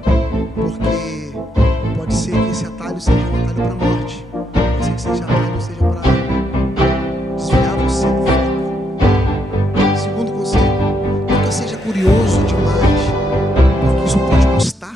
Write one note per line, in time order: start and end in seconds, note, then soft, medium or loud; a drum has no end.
0.07 0.17 A1 medium
0.07 0.15 A1 medium
0.07 0.15 A2 medium
0.07 0.29 A3 medium
0.07 0.31 E4 medium
0.07 0.31 C5 medium
0.07 taiko medium
0.30 0.42 A1 soft
0.30 0.40 A1 soft
0.30 0.40 A2 soft
0.30 0.38 A3 soft
0.30 0.40 C4 soft
0.30 0.41 A4 soft
0.56 0.67 A1 soft
0.56 0.65 A1 soft
0.56 0.64 A2 soft
0.56 0.66 E3 medium
0.56 0.64 A3 soft
0.56 0.65 A3 soft
0.56 0.66 A3 medium
0.56 0.66 C4 medium
0.56 0.65 E4 soft
0.56 0.66 A4 medium
0.81 0.92 A1 medium
0.81 0.90 A1 medium
0.81 0.89 A2 medium
0.81 1.05 A3 medium
0.81 1.06 E4 medium
0.81 1.07 C5 medium
1.33 1.42 E3 medium
1.33 1.42 A3 soft
1.33 1.43 C4 medium
1.33 1.43 A4 medium
1.57 1.67 A1 medium
1.57 1.65 A1 medium
1.57 1.65 A2 medium
1.57 1.81 A3 medium
1.57 1.81 E4 medium
1.57 1.81 C5 medium
1.57 taiko medium
1.82 1.93 A1 soft
1.82 1.92 A1 medium
1.82 1.91 A2 soft
1.82 1.90 A3 soft
1.82 1.91 C4 soft
1.82 1.91 A4 soft
2.07 2.18 A1 soft
2.07 2.17 A1 soft
2.07 2.15 A2 soft
2.07 2.17 E3 medium
2.07 2.15 A3 soft
2.07 2.16 A3 soft
2.07 2.17 A3 soft
2.07 2.18 C4 medium
2.07 2.16 E4 soft
2.07 2.18 A4 medium
2.32 2.43 A1 medium
2.32 2.41 A1 medium
2.32 2.41 A2 medium
2.32 2.56 A3 medium
2.32 2.56 E4 medium
2.32 2.56 C5 medium
2.83 2.92 E3 medium
2.83 2.92 A3 soft
2.83 2.91 C4 medium
2.83 2.92 A4 medium
3.06 3.17 A#1 medium
3.06 3.16 A#1 medium
3.06 3.15 A#2 medium
3.06 3.30 F3 medium
3.06 3.31 D4 medium
3.06 3.31 A#4 medium
3.06 taiko medium
3.32 3.42 A#1 medium
3.32 3.40 A#2 soft
3.32 3.41 F3 soft
3.32 3.41 A#3 soft
3.32 3.41 F4 soft
3.57 3.66 A#1 medium
3.57 3.68 A#1 soft
3.57 3.65 A#2 soft
3.57 3.65 F3 soft
3.57 3.67 F3 medium
3.57 3.66 A#3 medium
3.57 3.67 A#3 medium
3.57 3.65 D4 soft
3.57 3.68 D4 medium
3.57 3.67 F4 medium
3.81 3.90 A#1 medium
3.81 3.92 A#1 medium
3.81 3.89 A#2 medium
3.81 4.05 F3 medium
3.81 4.05 D4 medium
3.81 4.05 A#4 medium
4.33 4.42 F3 medium
4.33 4.41 A#3 medium
4.33 4.41 D4 medium
4.33 4.41 F4 medium
4.55 4.66 A#1 medium
4.55 4.64 A#1 medium
4.55 4.64 A#2 medium
4.55 4.79 F3 medium
4.55 4.79 D4 medium
4.55 4.79 A#4 medium
4.55 taiko medium
4.80 4.91 A#1 medium
4.80 4.89 A#1 medium
4.80 4.88 A#2 soft
4.80 4.89 F3 soft
4.80 4.88 A#3 soft
4.80 4.88 F4 medium
5.05 5.16 A#1 medium
5.05 5.14 A#1 medium
5.05 5.13 A#2 medium
5.05 5.13 F3 medium
5.05 5.15 F3 medium
5.05 5.13 A#3 medium
5.05 5.15 A#3 medium
5.05 5.13 D4 soft
5.05 5.15 D4 medium
5.05 5.16 F4 medium
5.29 5.41 A#1 medium
5.29 5.39 A#1 medium
5.29 5.37 A#2 medium
5.29 5.53 F3 medium
5.29 5.53 D4 medium
5.29 5.53 A#4 medium
5.29 taiko mid medium
5.55 taiko low-mid medium
5.79 5.90 F3 medium
5.79 5.90 A#3 medium
5.79 5.89 D4 medium
5.79 5.88 F4 medium
5.79 taiko low medium
6.04 6.14 C2 medium
6.04 6.12 C3 medium
6.04 6.28 E3 medium
6.04 8.98 E3 medium
6.04 8.98 G3 medium
6.04 6.29 C4 medium
6.04 8.99 C4 medium
6.04 6.28 G4 medium
6.04 8.99 G4 medium
6.04 taiko medium
6.29 6.39 C2 medium
6.29 6.38 C2 medium
6.29 6.38 C3 medium
6.29 6.37 E3 medium
6.29 6.37 G3 medium
6.29 6.37 E4 medium
6.53 6.64 C2 medium
6.53 6.63 C2 medium
6.53 6.63 C3 medium
6.53 6.62 E3 medium
6.53 6.62 G3 medium
6.53 6.61 C4 medium
6.78 6.89 C2 medium
6.78 6.87 C2 medium
6.78 6.87 C3 medium
6.78 7.02 E3 medium
6.78 7.02 C4 medium
6.78 7.02 G4 medium
7.52 7.60 C2 loud
7.52 7.63 C2 loud
7.52 7.60 C3 medium
7.52 7.76 E3 medium
7.52 7.76 C4 medium
7.52 7.76 G4 medium
7.52 taiko loud
7.77 7.85 C2 medium
7.77 7.87 C2 medium
7.77 7.86 C3 medium
7.77 7.85 E3 medium
7.77 7.86 G3 medium
7.77 7.85 E4 medium
8.02 8.12 C2 medium
8.02 8.10 C2 medium
8.02 8.11 C3 medium
8.02 8.10 E3 medium
8.02 8.10 G3 medium
8.02 8.11 C4 medium
8.27 8.37 C2 medium
8.27 8.36 C2 medium
8.27 8.36 C3 medium
8.27 8.50 E3 medium
8.27 8.50 C4 medium
8.27 8.51 G4 medium
9.01 9.10 G1 loud
9.01 9.12 G1 medium
9.01 9.09 G2 medium
9.01 9.25 D3 medium
9.01 11.78 D3 medium
9.01 11.78 G3 medium
9.01 9.25 B3 medium
9.01 11.78 B3 medium
9.01 9.25 G4 medium
9.01 11.78 G4 medium
9.01 taiko loud
9.26 9.35 G1 medium
9.26 9.38 G1 medium
9.26 9.35 G2 medium
9.26 9.34 D3 medium
9.26 9.35 G3 soft
9.26 9.35 D4 medium
9.50 9.63 G1 medium
9.50 9.61 G1 medium
9.50 9.61 G2 medium
9.50 9.58 D3 medium
9.50 9.61 G3 medium
9.50 9.60 B3 medium
9.76 9.85 G1 medium
9.76 9.88 G1 medium
9.76 9.87 G2 medium
9.76 10.00 D3 medium
9.76 10.01 B3 medium
9.76 10.02 G4 medium
10.53 10.62 G1 medium
10.53 10.64 G1 medium
10.53 10.63 G2 medium
10.53 10.77 D3 medium
10.53 10.77 B3 medium
10.53 10.78 G4 medium
10.53 taiko medium
10.53 cymbal swell medium
10.78 10.90 G1 medium
10.78 10.88 G1 medium
10.78 10.89 G2 medium
10.78 10.88 D3 medium
10.78 10.86 G3 medium
10.78 10.88 D4 medium
11.03 11.14 G1 soft
11.03 11.13 G1 medium
11.03 11.14 G2 medium
11.03 11.14 D3 medium
11.03 11.11 G3 medium
11.03 11.13 B3 soft
11.29 11.40 G1 medium
11.29 11.39 G1 medium
11.29 11.39 G2 medium
11.29 11.54 D3 medium
11.29 11.54 B3 medium
11.29 11.54 G4 medium
12.06 12.17 G1 medium
12.06 12.15 G1 medium
12.06 12.15 G2 medium
12.06 12.79 G2 loud
12.06 13.54 D3 medium
12.06 12.31 G3 medium
12.06 14.64 G3 medium
12.06 13.53 B3 medium
12.06 12.31 D4 medium
12.06 14.64 G4 medium
12.06 13.53 B4 medium
12.06 taiko loud
12.06 tam-tam medium
12.06 sub drop medium
12.32 12.42 G1 medium
12.32 12.41 G1 medium
12.32 12.40 G2 medium
12.32 12.41 G3 medium
12.32 12.40 D4 medium
12.56 12.68 G1 medium
12.56 12.66 G1 medium
12.56 12.65 G2 medium
12.56 12.66 G3 medium
12.56 12.64 D4 medium
12.81 12.93 G1 medium
12.81 12.91 G1 medium
12.81 12.89 G2 medium
12.81 13.06 G3 medium
12.81 13.06 D4 medium
12.81 taiko medium
13.08 taiko low-mid medium
13.32 13.42 G1 medium
13.32 13.40 G2 medium
13.32 13.40 G3 medium
13.32 13.40 D4 medium
13.56 13.65 C2 medium
13.56 13.67 C2 medium
13.56 13.65 C3 medium
13.56 14.64 E3 medium
13.56 13.80 G3 medium
13.56 14.64 C4 medium
13.56 13.79 E4 medium
13.56 14.64 C5 medium
13.56 taiko loud
13.81 13.92 C2 medium
13.81 13.90 C3 medium
13.81 13.90 G3 medium
13.81 13.89 E4 medium
14.06 14.17 C2 medium
14.06 14.16 C2 medium
14.06 14.16 C3 medium
14.06 14.15 G3 medium
14.06 14.14 E4 medium
14.31 14.42 C2 medium
14.31 14.40 C2 medium
14.31 14.40 C3 medium
14.31 14.55 G3 medium
14.31 14.55 E4 medium
14.31 taiko medium
14.57 taiko low-mid medium